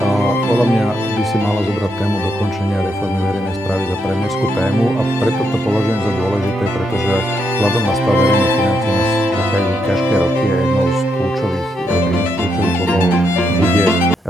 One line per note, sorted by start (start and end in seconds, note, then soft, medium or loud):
0.00 0.90 C3 medium
0.00 0.21 G3 soft
0.00 0.21 E4 soft
0.00 0.17 G5 medium
0.18 0.45 C4 soft
0.18 0.44 G4 soft
0.18 0.45 C6 medium
0.43 0.70 G3 soft
0.43 0.69 E4 soft
0.43 0.68 A5 medium
0.66 0.93 C4 soft
0.66 0.91 G4 soft
0.66 0.90 G5 medium
0.90 1.89 A2 medium
0.90 1.19 A3 soft
0.90 1.19 E4 soft
0.90 1.18 A5 medium
1.16 1.43 C4 soft
1.16 1.43 A4 soft
1.16 1.42 G5 medium
1.41 1.68 A3 soft
1.41 1.69 E4 soft
1.41 1.68 F5 medium
1.66 1.91 C4 soft
1.66 1.91 A4 soft
1.66 1.91 E5 medium
1.91 3.73 G2 soft
1.91 2.19 G3 soft
1.91 2.20 E4 soft
1.91 2.45 A5 medium
2.18 2.45 C4 soft
2.18 2.45 G4 soft
2.43 2.70 G3 soft
2.43 2.70 E4 soft
2.43 3.49 G5 soft
2.69 2.94 C4 soft
2.69 2.94 G4 soft
2.95 3.22 G3 soft
2.95 3.22 D4 soft
3.20 3.48 B3 soft
3.20 3.48 G4 soft
3.46 3.74 G3 soft
3.46 3.74 D4 soft
3.46 4.00 A5 medium
3.72 3.97 B3 soft
3.72 3.96 G4 soft
3.97 5.91 C3 soft
3.97 4.25 G3 soft
3.97 4.24 E4 soft
3.97 4.24 G5 medium
4.23 4.50 C4 soft
4.23 4.51 G4 soft
4.23 4.50 C6 medium
4.48 4.75 G3 soft
4.48 4.76 E4 soft
4.48 4.74 A5 medium
4.73 4.98 C4 soft
4.73 4.97 G4 soft
4.73 4.97 G5 soft
4.97 5.24 A3 soft
4.97 5.25 F4 soft
4.97 5.36 A5 medium
5.22 5.48 C4 soft
5.22 5.48 A4 soft
5.35 5.46 G5 medium
5.45 5.72 A3 soft
5.45 5.73 F4 soft
5.45 5.68 F5 medium
5.69 5.94 C4 soft
5.69 5.95 A4 soft
5.69 6.40 E5 medium
5.95 7.82 B2 medium
5.95 6.20 B3 soft
5.95 6.21 G4 soft
6.19 6.44 D4 soft
6.19 6.45 F4 soft
6.42 6.69 B3 soft
6.42 6.69 G4 soft
6.42 6.50 D5 medium
6.66 6.91 D4 soft
6.66 6.92 F4 soft
6.66 6.74 E5 medium
6.90 7.17 B3 medium
6.90 7.17 G4 soft
6.90 7.39 F5 medium
7.15 7.40 D4 soft
7.15 7.40 F4 soft
7.37 7.64 B3 soft
7.37 7.63 G4 soft
7.37 7.87 A5 medium
7.61 7.86 D4 soft
7.61 7.85 F4 medium
7.85 8.36 C3 medium
7.85 8.80 C4 medium
7.85 8.79 E4 medium
7.85 8.09 G5 medium
8.10 8.35 C6 medium
8.34 8.84 B2 medium
8.34 8.60 A5 medium
8.58 8.83 G5 medium
8.83 9.32 A2 medium
8.83 9.35 C4 medium
8.83 9.35 E4 medium
8.83 9.32 A5 medium
9.32 9.84 G2 medium
9.32 9.85 B3 medium
9.32 9.83 F4 medium
9.32 9.59 E5 medium
9.58 9.82 D5 medium
9.83 11.68 C3 medium
9.83 10.35 C4 medium
9.83 10.34 E4 medium
9.83 10.37 D5 medium
10.35 11.66 C4 soft
10.35 10.43 G4 medium
10.35 11.64 C5 medium
10.60 10.86 C5 medium
10.86 10.94 A4 medium
11.12 11.40 G4 soft
11.38 11.76 A4 medium
11.77 11.88 G4 soft
11.87 12.33 F2 medium
11.87 11.98 A3 medium
11.87 11.97 F4 medium
11.87 12.03 D5 medium
12.02 12.12 C5 medium
12.12 12.22 A3 soft
12.12 12.21 F4 medium
12.12 12.27 D5 medium
12.26 12.38 E5 medium
12.38 12.82 F2 medium
12.38 12.46 A3 soft
12.38 12.46 F4 medium
12.38 12.44 F5 medium
12.50 12.63 G5 medium
12.62 12.71 A3 medium
12.62 12.71 F4 medium
12.62 12.77 A5 medium
12.76 12.86 F5 medium
12.87 13.31 F2 medium
12.87 12.95 A#3 medium
12.87 12.96 F4 medium
12.87 12.92 A#5 medium
13.00 13.05 A5 medium
13.11 13.19 A#3 medium
13.11 13.21 F4 medium
13.11 13.16 G5 medium
13.25 13.38 F5 medium
13.36 13.81 F2 medium
13.36 13.45 A#3 medium
13.36 13.46 F4 medium
13.36 13.61 D5 medium
13.61 13.70 A#3 medium
13.61 13.70 F4 medium
13.61 13.88 E5 medium
13.86 14.14 F2 medium
13.86 13.94 A3 medium
13.86 13.94 F4 medium
13.86 13.99 F5 loud
14.01 14.05 G5 loud
14.10 14.14 A3 medium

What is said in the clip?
podľa mňa by si mala zobrať tému dokončenia reformy verejnej správy za premiérskú tému a preto to považujem za dôležité, pretože vzhľadom na stav verejných financí nás čakajú ťažké roky a jednou z kľúčových, jedným z kľúčových bodov bude